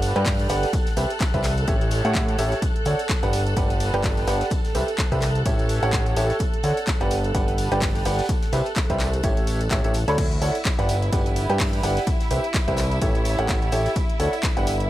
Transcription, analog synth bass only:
0.00 0.13 G1 loud
0.16 0.48 G2 loud
0.50 0.65 G1 loud
0.97 1.06 C2 loud
1.34 1.66 C2 medium
1.68 2.02 A1 loud
2.05 2.37 A2 loud
2.39 2.54 A1 loud
2.86 2.95 D2 loud
3.23 3.55 G1 medium
3.57 3.91 G1 loud
3.94 4.26 G1 loud
4.28 4.43 G1 loud
4.75 4.84 C2 loud
5.12 5.44 C2 medium
5.46 5.80 A1 loud
5.83 6.14 A1 loud
6.16 6.32 A1 loud
6.64 6.73 D2 loud
7.01 7.33 G1 medium
7.35 7.69 G1 loud
7.72 8.03 G1 medium
8.05 8.21 G1 loud
8.53 8.62 C2 loud
8.90 9.22 C2 loud
9.24 9.69 A1 loud
9.71 9.82 A1 loud
9.84 10.05 A1 loud
10.08 10.40 D2 medium
10.42 10.51 D2 medium
10.79 11.10 G1 medium
11.13 11.47 G1 loud
11.50 11.81 G2 loud
11.83 11.99 G1 loud
12.31 12.40 C2 medium
12.68 13.00 C2 medium
13.02 13.36 A1 loud
13.39 13.70 A1 loud
13.72 13.88 A1 loud
14.20 14.29 D2 loud
14.57 14.88 G1 loud

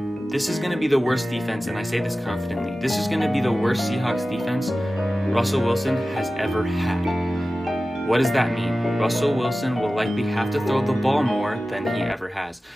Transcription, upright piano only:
0.00 0.18 G#3 medium
0.00 1.63 D#4 soft
0.00 2.22 G#4 medium
0.00 1.08 B4 medium
0.00 1.08 D#5 medium
0.18 0.46 G#3 soft
0.48 0.75 G#3 medium
0.77 1.05 G#3 soft
1.07 1.34 A#3 medium
1.36 1.65 A#3 soft
1.66 2.84 A#2 medium
1.97 2.85 F3 soft
1.97 2.27 B4 medium
1.97 2.26 D#5 medium
2.27 2.56 A#3 soft
2.27 2.56 A#4 medium
2.27 2.56 D5 medium
2.57 2.87 A#3 soft
2.57 2.85 D5 medium
2.57 2.88 F5 medium
2.87 4.63 G#3 medium
2.87 3.17 D#5 medium
2.87 3.20 G#5 medium
3.20 3.75 D#5 medium
3.20 3.74 F#5 medium
3.46 4.05 F#4 soft
3.46 4.05 G#4 soft
3.46 4.05 B4 soft
3.79 4.06 C#5 medium
3.79 4.09 F5 medium
4.09 4.37 B4 medium
4.09 4.36 D#5 medium
4.40 4.67 B4 medium
4.40 4.66 D#5 medium
4.67 6.41 G3 medium
4.67 4.96 A#4 medium
4.67 4.95 C#5 medium
4.97 5.52 B4 medium
4.97 5.58 D#5 medium
5.25 5.83 D#4 soft
5.25 5.83 G4 soft
5.25 5.56 C#5 soft
5.57 5.85 A#4 medium
5.57 5.87 C#5 medium
5.87 6.14 A#4 medium
5.87 6.16 D#5 medium
6.16 7.02 D#5 medium
6.16 7.08 G5 loud
6.46 8.20 F3 medium
7.05 7.62 D#4 soft
7.05 7.63 F4 soft
7.05 7.63 A4 medium
7.05 7.62 F5 medium
7.05 7.67 A5 medium
7.67 8.21 D#5 medium
7.67 8.27 G5 loud
8.25 10.02 A#3 medium
8.25 8.81 D5 medium
8.25 8.83 F5 medium
8.84 9.43 F4 soft
8.84 9.43 G#4 soft
8.84 9.13 A#4 medium
8.84 9.15 D5 medium
8.84 9.43 F5 medium
9.14 9.43 B4 medium
9.14 9.42 D#5 medium
9.44 9.73 D5 medium
9.44 9.76 F5 medium
9.76 10.55 D#5 medium
9.76 10.61 F#5 medium
10.05 11.81 G#3 medium
10.58 10.65 A#5 medium
10.66 11.24 F#4 soft
10.66 11.24 G#4 soft
10.66 11.24 B4 soft
10.66 11.22 D#5 medium
10.66 11.26 G#5 medium
11.28 11.82 D#5 medium
11.28 11.88 G#5 medium
11.85 12.12 A#3 medium
11.85 11.93 D5 medium
11.85 11.93 F5 medium
11.91 11.99 D#5 medium
12.01 12.12 D5 medium
12.01 12.12 F5 medium

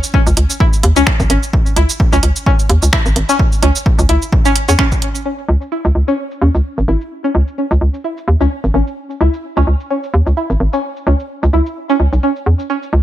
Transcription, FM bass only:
0.27 0.33 C#2 loud
0.37 0.45 C#2 medium
0.83 0.92 D#2 loud
0.96 1.03 C#2 medium
1.20 1.26 G#1 medium
1.30 1.38 G#1 medium
1.76 1.85 C#2 loud
2.13 2.19 C#2 loud
2.23 2.31 C#2 medium
2.70 2.78 D#2 loud
2.83 2.89 C#2 medium
3.06 3.12 G#1 medium
3.16 3.24 G#1 loud
3.63 3.71 C#2 loud
3.99 4.05 C#2 loud
4.09 4.17 C#2 medium
4.69 4.75 E2 medium
5.49 5.57 C#2 loud
5.85 5.91 C#2 loud
5.95 6.03 C#2 medium
6.42 6.50 D#2 loud
6.55 6.61 C#2 medium
6.78 6.84 G#1 medium
6.88 6.96 G#1 medium
7.35 7.43 C#2 medium
7.71 7.77 C#2 loud
7.81 7.89 C#2 medium
8.28 8.36 D#2 loud
8.41 8.47 C#2 medium
8.64 8.70 G#1 medium
8.74 8.82 G#1 loud
9.21 9.29 C#2 loud
9.57 9.63 C#2 loud
9.67 9.75 C#2 medium
10.14 10.22 D#2 loud
10.27 10.33 C#2 medium
10.50 10.56 G#1 medium
10.60 10.68 G#1 medium
11.07 11.15 C#2 loud
11.43 11.49 C#2 loud
11.53 11.61 C#2 medium
12.00 12.08 C#2 medium
12.13 12.19 B1 medium
12.46 12.54 E2 medium
12.93 13.01 C#2 loud

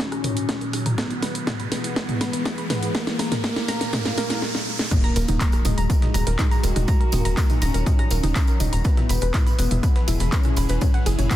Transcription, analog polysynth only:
0.00 0.88 C#4 loud
0.98 1.62 B3 medium
1.72 1.94 B3 medium
1.96 2.60 B3 loud
2.70 2.93 B3 medium
2.95 3.42 A#3 loud
3.44 3.91 A#3 loud
3.93 4.16 A#3 loud
4.18 4.40 A#3 loud
4.91 5.55 A#3 loud
5.65 6.29 G#3 loud
6.39 7.03 G#3 medium
7.13 7.58 A#3 loud
7.62 8.75 C#4 loud
8.85 9.49 B3 loud
9.59 10.23 B3 loud
10.32 10.96 C#4 loud
11.06 11.35 E4 medium

